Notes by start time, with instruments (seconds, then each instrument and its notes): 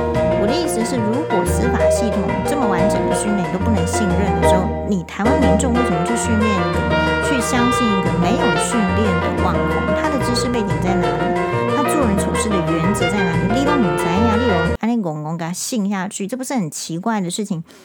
Already playing: double bass D#2
0.00 upright piano A#3 A#4 D#5, cuban tres F4
0.14 double bass A#1, cuban tres A#3 D#4, cowbell, high conga, low timbale, low agogo, claves, maracas
0.31 upright piano F3 F4 F5, cowbell, high conga, maracas
0.48 upright piano F3 F4 F5, cowbell, high conga, low agogo, maracas
0.64 upright piano F3 F4 F5, high conga, maracas
0.80 cowbell, high conga, low agogo, claves, maracas
0.96 double bass A#2, upright piano A#3 A#4 D5, high conga, maracas
1.13 cowbell, high conga, low agogo, maracas
1.30 upright piano F3 F4 F5, cuban tres A#5, high conga, low agogo, claves, maracas
1.46 double bass D#2, upright piano A#3 A#4 D5, cuban tres G5, cowbell, high conga, maracas
1.63 upright piano G3 G4 G5, cuban tres F5, cowbell, high conga, maracas
1.79 cuban tres D#5, cowbell, high conga, low agogo, claves, maracas
1.95 upright piano G3 G4 G5, cuban tres D5, high conga, maracas
2.12 cuban tres C5, cowbell, high conga, low agogo, maracas
2.28 double bass A#1, upright piano A#3 A#4 D#5, cuban tres A#4, cowbell, high conga, low conga, low agogo, claves, maracas
2.45 cuban tres G4, cowbell, high conga, maracas
2.61 upright piano A#3 A#4 D#5, cuban tres F4, high conga, maracas
2.77 double bass A#1, cuban tres A#3 D#4, cowbell, high conga, low agogo, claves, maracas
2.94 upright piano F3 F4 F5, cowbell, high conga, maracas
3.10 upright piano F3 F4 F5, cowbell, high conga, low agogo, maracas
3.27 upright piano F3 F4 F5, high conga, maracas
3.44 cowbell, high conga, low agogo, claves, maracas
3.60 double bass F2, upright piano A#3 A#4 D5, high conga, maracas
3.77 cuban tres F5, cowbell, high conga, low agogo, maracas
3.93 upright piano F3 F4 F5, cuban tres F5, high conga, low agogo, claves, maracas
4.09 double bass D#2, upright piano A#3 A#4 D5, cuban tres G#5, cowbell, high conga, maracas
4.26 upright piano G3 G4 G5, cowbell, high conga, maracas
4.42 double bass D#2, upright piano D#4 G4 A#4, cuban tres A#4 D#5 G5, cowbell, high conga, high timbale, claves, maracas
5.25 double bass D#2, upright piano D#4 G4 A#4, cuban tres A#4 D#5 G5, cowbell, high conga, high timbale, claves, maracas
5.41 double bass D#2, upright piano D#4 G4 A#4, cuban tres A#4 D#5 G5, cowbell, high conga, high timbale, claves, maracas
5.75 upright piano F3 F4 F5, trumpet G4, cowbell, high conga, low agogo, maracas
5.91 upright piano F3 F4 F5, trumpet A4, high conga, maracas
6.08 trumpet A#4, cowbell, high conga, low agogo, claves, maracas
6.23 double bass F2, upright piano A#3 A#4 D5, high conga, maracas
6.40 trumpet C5, cowbell, high conga, low agogo, maracas
6.57 upright piano F3 F4 F5, trumpet D5, high conga, low agogo, claves, maracas
6.73 double bass D#2, upright piano A#3 A#4 D5, trumpet A#4, cowbell, high conga, low timbale, maracas
6.90 upright piano D#3 D#4 D#5, trumpet A#4, cowbell, high conga, maracas
7.06 cowbell, high conga, low agogo, claves, maracas
7.23 upright piano D#3 D#4 D#5, high conga, maracas
7.39 trumpet G4, cowbell, high conga, low agogo, maracas
7.55 double bass A#1, upright piano G3 G4 A#4, trumpet G4, cowbell, high conga, low conga, low agogo, claves, maracas
7.72 cowbell, high conga, low conga, maracas
7.89 upright piano G3 G4 A#4, high conga, maracas
8.05 double bass A#1, cowbell, high conga, low timbale, low agogo, claves, maracas
8.22 upright piano F3 F4 F5, cowbell, high conga, maracas
8.38 upright piano F3 F4 F5, trumpet A#4, cowbell, high conga, low agogo, maracas
8.55 upright piano F3 F4 F5, trumpet A4, high conga, maracas
8.71 trumpet G4, cowbell, high conga, low agogo, claves, maracas
8.87 double bass F2, upright piano A#3 A#4 D5, high conga, maracas
9.04 trumpet F4, cowbell, high conga, low agogo, maracas
9.21 upright piano F3 F4 F5, trumpet D4, high conga, low agogo, claves, maracas
9.37 double bass D#2, upright piano A#3 A#4 D5, trumpet F4, cowbell, high conga, low timbale, maracas
9.54 upright piano D#3 D#4 D#5, trumpet F4, cowbell, high conga, maracas
9.71 cowbell, high conga, low agogo, claves, maracas
9.87 upright piano D#3 D#4 D#5, high conga, maracas
10.04 trumpet G4, cowbell, high conga, low agogo, maracas
10.20 double bass A#1, upright piano G3 G4 A#4, trumpet G4, cowbell, high conga, low conga, low agogo, claves, maracas
10.37 cowbell, high conga, low conga, maracas
10.53 upright piano G3 G4 A#4, high conga, maracas
10.70 double bass A#1, cowbell, high conga, low timbale, low agogo, claves, maracas
10.86 upright piano F3 F4 F5, cowbell, maracas
11.03 upright piano F3 F4 F5, trumpet A4, cowbell, high conga, low agogo, maracas
11.19 upright piano F3 F4 F5, trumpet A#4, high conga, maracas
11.36 trumpet C5, cowbell, high conga, low agogo, claves, maracas
11.52 double bass A#2, upright piano A#3 A#4 D5, high conga, maracas
11.68 trumpet D5, cowbell, high conga, low agogo, maracas
11.84 upright piano F3 F4 F5, trumpet D#5, high conga, low agogo, claves, maracas
12.01 double bass D#2, upright piano A#3 A#4 D5, cowbell, high conga, maracas
12.17 upright piano D#3 D#4 D#5, cowbell, high conga, maracas
12.34 trumpet C5, cowbell, high conga, low agogo, claves, maracas
12.50 upright piano D#3 D#4 D#5, trumpet D5, high conga, maracas
12.67 trumpet D#5, cowbell, high conga, low agogo, maracas
12.83 double bass A#1, upright piano G3 G4 A#4, cowbell, high conga, low conga, low agogo, claves, maracas
13.00 trumpet F5, cowbell, high conga, low conga, maracas
13.16 upright piano G3 G4 A#4, trumpet G5, high conga, maracas
13.33 double bass A#1, cowbell, high conga, low agogo, claves, maracas
13.49 upright piano F3 F4 F5, cowbell, maracas
13.66 upright piano F3 F4 F5, trumpet G4, cowbell, high conga, low agogo, maracas
13.82 upright piano F3 F4 F5, trumpet A4, high conga, maracas
13.99 cowbell, high conga, low agogo, claves, maracas
14.15 double bass F2, upright piano A#3 A#4 D5, high conga, maracas
14.32 trumpet A#4, cowbell, high conga, low agogo, maracas
14.49 upright piano F3 F4 F5, high conga, low agogo, claves, maracas
14.65 double bass D#2, upright piano A#3 A#4 D5, cowbell, high conga, maracas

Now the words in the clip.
我的意思是，如果司法系统这么完整的训练你都不能信任的时候，你台湾民众为什么去训练一个、去相信一个没有训练的网红？他的知识背景在哪里？他做人处事的原则在哪里？立龙母咱呀，例如安利公公给他信下去，这不是很奇怪的事情？